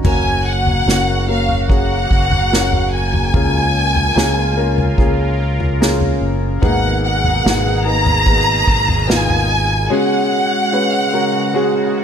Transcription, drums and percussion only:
0.05 kick medium
0.05 floor tom loud
0.05 splash medium
0.67 floor tom medium
0.89 snare medium
1.49 floor tom medium
1.70 kick medium
2.11 kick medium
2.31 floor tom medium
2.53 snare medium
2.73 floor tom medium
3.13 floor tom medium
3.34 kick medium
3.34 floor tom medium
3.96 floor tom medium
4.18 snare loud
4.78 floor tom medium
4.98 kick medium
5.60 floor tom medium
5.82 snare medium
6.01 floor tom medium
6.63 kick medium
6.63 floor tom loud
7.25 floor tom medium
7.46 snare loud
8.06 floor tom medium
8.27 kick medium
8.68 kick medium
8.88 floor tom medium
9.10 snare medium
9.29 floor tom medium

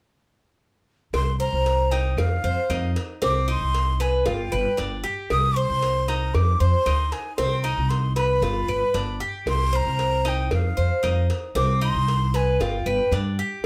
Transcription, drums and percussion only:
1.14 cowbell loud
1.14 claves medium
1.66 cowbell medium
1.92 cowbell medium
2.18 cowbell loud
2.18 claves medium
2.70 cowbell medium
2.70 claves medium
2.96 cowbell medium
3.22 cowbell loud
3.48 claves medium
3.75 cowbell medium
4.00 cowbell medium
4.26 cowbell loud
4.52 claves medium
4.78 cowbell medium
5.30 cowbell loud
5.30 claves medium
5.82 cowbell medium
6.08 cowbell medium
6.35 cowbell loud
6.35 claves medium
6.86 cowbell medium
6.86 claves medium
7.12 cowbell medium
7.38 cowbell loud
7.65 claves medium
7.90 cowbell medium
8.16 cowbell medium
8.43 cowbell loud
8.69 claves medium
8.94 cowbell medium
9.47 cowbell loud
9.47 claves medium
9.99 cowbell medium
10.25 cowbell medium
10.51 cowbell loud
10.51 claves medium
11.04 cowbell medium
11.04 claves medium
11.30 cowbell medium
11.56 cowbell loud
11.82 claves medium
12.08 cowbell medium
12.35 cowbell medium
12.61 cowbell loud
12.86 claves medium
13.13 cowbell medium

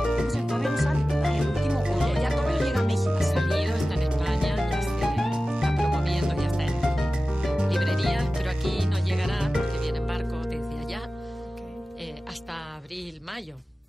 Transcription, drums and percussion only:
0.03 high conga soft
0.03 maracas medium
0.18 high bongo medium
0.18 high conga medium
0.18 short guiro medium
0.18 claves medium
0.18 maracas medium
0.34 high conga soft
0.34 short guiro medium
0.34 maracas soft
0.48 high bongo medium
0.48 high conga soft
0.48 long guiro medium
0.48 maracas medium
0.79 high bongo medium
0.79 low bongo medium
0.79 high conga medium
0.79 short guiro medium
0.79 claves medium
0.79 maracas medium
0.94 high conga medium
0.94 short guiro medium
0.94 maracas soft
1.09 high bongo medium
1.09 high conga soft
1.09 long guiro medium
1.09 maracas medium
1.25 high bongo soft
1.25 claves medium
1.25 maracas medium
1.39 high bongo medium
1.39 high conga medium
1.39 short guiro medium
1.39 maracas medium
1.54 high bongo soft
1.54 high conga soft
1.54 short guiro medium
1.54 maracas soft
1.70 high bongo medium
1.70 high conga soft
1.70 long guiro medium
1.70 maracas medium
1.85 high conga soft
1.85 claves medium
1.85 maracas medium
2.00 high bongo medium
2.00 low bongo medium
2.00 high conga medium
2.00 short guiro medium
2.00 maracas medium
2.15 high bongo soft
2.15 high conga medium
2.15 short guiro medium
2.15 maracas soft
2.30 high bongo medium
2.30 high conga soft
2.30 long guiro medium
2.30 claves medium
2.30 maracas medium
2.46 high conga soft
2.60 high bongo medium
2.60 high conga medium
2.60 short guiro medium
2.60 claves medium
2.60 maracas medium
2.75 short guiro medium
2.75 maracas soft
2.90 high bongo medium
2.90 high conga soft
2.90 long guiro medium
2.90 maracas medium
3.06 high conga soft
3.20 high bongo medium
3.20 low bongo medium
3.20 high conga medium
3.20 short guiro medium
3.20 claves medium
3.20 maracas medium
3.35 high conga medium
3.35 short guiro medium
3.35 maracas soft
3.50 high bongo medium
3.50 high conga soft
3.50 long guiro medium
3.50 maracas medium
3.66 high bongo soft
3.66 high conga soft
3.66 claves medium
3.66 maracas medium
3.80 high bongo medium
3.80 high conga medium
3.80 short guiro medium
3.80 maracas medium
3.96 high bongo soft
3.96 high conga soft
3.96 short guiro medium
3.96 maracas soft
4.11 high bongo medium
4.11 high conga soft
4.11 long guiro medium
4.11 maracas medium
4.26 high conga soft
4.26 claves medium
4.26 maracas medium
4.41 high bongo medium
4.41 low bongo medium
4.41 high conga medium
4.41 short guiro medium
4.41 maracas medium
4.56 high bongo soft
4.56 short guiro medium
4.56 maracas soft
4.71 high bongo medium
4.71 high conga soft
4.71 long guiro medium
4.71 claves medium
4.71 maracas medium
4.87 high conga soft
4.87 maracas medium
5.01 high bongo medium
5.01 high conga medium
5.01 short guiro medium
5.01 claves medium
5.01 maracas medium
5.17 high conga soft
5.17 short guiro medium
5.17 maracas soft
5.32 high bongo medium
5.32 high conga soft
5.32 long guiro medium
5.32 maracas medium
5.47 high conga soft
5.62 high bongo medium
5.62 low bongo medium
5.62 high conga medium
5.62 short guiro medium
5.62 claves medium
5.62 maracas medium
5.77 high conga medium
5.77 short guiro medium
5.77 maracas soft
5.92 high bongo medium
5.92 high conga soft
5.92 long guiro medium
5.92 maracas medium
6.07 high bongo soft
6.07 high conga soft
6.07 claves medium
6.22 high bongo medium
6.22 high conga medium
6.22 short guiro medium
6.22 maracas medium
6.37 low bongo medium
6.37 high conga soft
6.37 short guiro medium
6.37 maracas soft
6.53 high bongo medium
6.53 long guiro medium
6.53 maracas medium
6.68 low bongo medium
6.68 high conga soft
6.68 claves medium
6.68 maracas medium
6.83 low bongo loud
6.83 high conga medium
6.83 short guiro medium
6.83 maracas medium
6.98 low bongo medium
6.98 high conga medium
6.98 short guiro medium
6.98 maracas soft
7.13 high bongo medium
7.13 high conga soft
7.13 long guiro medium
7.13 claves medium
7.13 maracas medium
7.29 high bongo soft
7.29 high conga soft
7.29 maracas soft
7.43 high bongo medium
7.43 high conga medium
7.43 short guiro medium
7.43 claves medium
7.43 maracas soft
7.59 short guiro medium
7.59 maracas medium
7.74 high bongo medium
7.74 high conga soft
7.74 long guiro medium
7.74 maracas medium
7.89 high bongo soft
7.89 high conga soft
7.89 maracas soft
8.03 high bongo medium
8.03 low bongo medium
8.03 high conga medium
8.03 short guiro medium
8.03 claves medium
8.03 maracas soft
8.19 high bongo soft
8.19 high conga medium
8.19 short guiro medium
8.19 maracas medium
8.34 high bongo medium
8.34 high conga soft
8.34 long guiro medium
8.34 maracas medium
8.49 high bongo soft
8.49 high conga soft
8.49 claves medium
8.49 maracas soft
8.64 high bongo medium
8.64 high conga medium
8.64 short guiro medium
8.64 maracas soft
8.79 high conga soft
8.79 short guiro medium
8.79 maracas medium
8.94 high bongo medium
8.94 high conga soft
8.94 long guiro medium
8.94 maracas medium
9.10 high bongo soft
9.10 high conga soft
9.10 claves medium
9.10 maracas soft
9.25 high bongo medium
9.25 low bongo medium
9.25 high conga medium
9.25 short guiro medium
9.25 maracas soft
9.40 high conga medium
9.40 short guiro medium
9.40 maracas medium
9.55 low bongo medium
9.55 low conga medium
9.55 long guiro medium
9.55 claves medium
9.55 maracas medium

